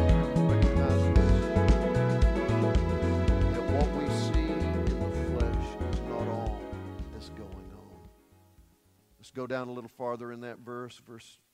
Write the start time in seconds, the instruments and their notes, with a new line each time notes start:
Already playing: tonewheel organ C#3 E3 G#3 B3, grand piano E3 B3 G#4 C#5, string section D#4 D#5
0.08 fingered electric bass E3, clean electric guitar E4 G#4 C#5, kick, closed hi-hat
0.23 muted clean electric guitar stroke, closed hi-hat
0.35 fingered electric bass E3, grand piano E3 B3 G#4 C#5, muted clean electric guitar stroke, closed hi-hat
0.49 fingered electric bass G#2, clean electric guitar E4 G#4 C#5, closed hi-hat
0.62 string section C#4 C#5, clean electric guitar E4 G#4 C#5, kick, snare
0.75 fingered electric bass E2, grand piano E3 B3 G#4 C#5, muted clean electric guitar stroke, closed hi-hat
0.88 fingered electric bass F#2, muted clean electric guitar stroke, open hi-hat
1.02 fingered electric bass F2, clean electric guitar E4 G#4 C#5, closed hi-hat
1.15 fingered electric bass F#2, tonewheel organ E3 A3 B3 G#5, grand piano F#3 E4 G#4 A4 B4, clean electric guitar B3 E4 A4, string section E4 E5, kick, crash
1.29 kick, closed hi-hat
1.42 muted clean electric guitar stroke, closed hi-hat
1.55 fingered electric bass F#2, grand piano F#3 E4 G#4 A4 B4, clean electric guitar B3 E4 A4, closed hi-hat
1.68 muted clean electric guitar stroke, kick, snare
1.81 grand piano F#3 E4 G#4 A4 B4, clean electric guitar B3 E4 A4, closed hi-hat
1.95 fingered electric bass B2, clean electric guitar B3 E4 A4, closed hi-hat
2.08 muted clean electric guitar stroke, snare, closed hi-hat
2.22 muted clean electric guitar stroke, kick, closed hi-hat
2.35 grand piano F#3 E4 G#4 A4 C#5, clean electric guitar B3 E4 A4, closed hi-hat
2.48 fingered electric bass A2, clean electric guitar B3 E4 B4, closed hi-hat
2.62 grand piano F#3 E4 G#4 A4 B4, muted clean electric guitar stroke, closed hi-hat
2.75 fingered electric bass E2, kick, snare
2.88 grand piano F#3 E4 G#4 A4 B4, muted clean electric guitar stroke, closed hi-hat
3.02 fingered electric bass F2, clean electric guitar B3 E4 A4, open hi-hat
3.15 muted clean electric guitar stroke, closed hi-hat
3.28 fingered electric bass F#2, grand piano F#3 E4 G#4 A4 B4, clean electric guitar B3 E4 A4, tonewheel organ C#4, kick, closed hi-hat
3.41 kick, closed hi-hat
3.54 muted clean electric guitar stroke, closed hi-hat
3.68 fingered electric bass F#2, grand piano F#3 E4 G#4 A4 B4, clean electric guitar B3 E4 A4, closed hi-hat
3.81 muted clean electric guitar stroke, kick, snare
3.93 grand piano F#3 E4 G#4 A4 B4, clean electric guitar B3 E4 A4, closed hi-hat
4.06 fingered electric bass A2, clean electric guitar B3 E4 A4, closed hi-hat
4.21 muted clean electric guitar stroke, snare, closed hi-hat
4.34 muted clean electric guitar stroke, kick, closed hi-hat
4.47 grand piano F#3 E4 G#4 A4 B4, clean electric guitar B3 E4 A4, closed hi-hat
4.60 fingered electric bass E2, clean electric guitar B3 E4 B4, closed hi-hat
4.73 grand piano F#3 E4 G#4 A4 B4, muted clean electric guitar stroke, closed hi-hat
4.87 kick, snare
5.00 fingered electric bass F#2, grand piano F#3 E4 G#4 A4 B4, muted clean electric guitar stroke, closed hi-hat
5.14 fingered electric bass D2, clean electric guitar B3 E4 A4, open hi-hat
5.27 fingered electric bass D#2, muted clean electric guitar stroke, closed hi-hat
5.39 fingered electric bass E2, grand piano E3 C#4 F#4 G#4, tonewheel organ G#3 F#4, clean electric guitar C#4 F#4 G#4, string section D#4 D#5, kick, closed hi-hat
5.54 kick, closed hi-hat
5.66 muted clean electric guitar stroke, closed hi-hat
5.79 fingered electric bass E2, grand piano E3 C#4 F#4 B4, clean electric guitar C#4 F#4 G#4, closed hi-hat
5.93 muted clean electric guitar stroke, kick, snare
6.06 grand piano E3 C#4 F#4 G#4, clean electric guitar C#4 F#4 G#4, closed hi-hat
6.19 fingered electric bass G#2, clean electric guitar C#4 F#4 G#4, closed hi-hat
6.33 muted clean electric guitar stroke, closed hi-hat
6.46 muted clean electric guitar stroke, kick, closed hi-hat
6.59 grand piano E3 C#4 F#4 B4, clean electric guitar C#4 F#4 G#4, closed hi-hat
6.72 fingered electric bass F#2, clean electric guitar C#4 F#4 B4, closed hi-hat
6.85 grand piano E3 C#4 F#4 G#4, muted clean electric guitar stroke, closed hi-hat
6.99 fingered electric bass C#2, kick, snare
7.12 grand piano E3 C#4 F#4 G#4, muted clean electric guitar stroke, closed hi-hat
7.25 fingered electric bass D#2, clean electric guitar C#4 F#4 G#4, open hi-hat
7.38 muted clean electric guitar stroke, closed hi-hat
7.51 fingered electric bass E2, grand piano E3 C#4 F#4 G#4, clean electric guitar C#4 F#4 G#4, kick, closed hi-hat
7.66 kick, closed hi-hat
7.79 muted clean electric guitar stroke, closed hi-hat
7.91 fingered electric bass E2, grand piano E3 C#4 F#4 G#4, clean electric guitar C#4 F#4 G#4, closed hi-hat
8.04 muted clean electric guitar stroke, kick, snare
8.17 grand piano E3 C#4 F#4 G#4, clean electric guitar C#4 F#4 G#4, closed hi-hat
8.30 fingered electric bass F#2, clean electric guitar C#4 F#4 G#4, closed hi-hat
8.44 muted clean electric guitar stroke, closed hi-hat
8.57 fingered electric bass E2, muted clean electric guitar stroke, kick, snare
8.70 grand piano E3 C#4 F#4 G#4, clean electric guitar C#4 F#4 G#4, snare
8.83 fingered electric bass F#2, clean electric guitar C#4 F#4 B4
8.97 fingered electric bass G#2, grand piano E3 C#4 F#4 G#4, muted clean electric guitar stroke, snare
9.11 string section C#4 C#5, kick, snare
9.24 fingered electric bass E2, grand piano E3 C#4 F#4 G#4, muted clean electric guitar stroke
9.37 fingered electric bass C#2, clean electric guitar C#4 F#4 G#4, snare
9.51 fingered electric bass D#2, muted clean electric guitar stroke, snare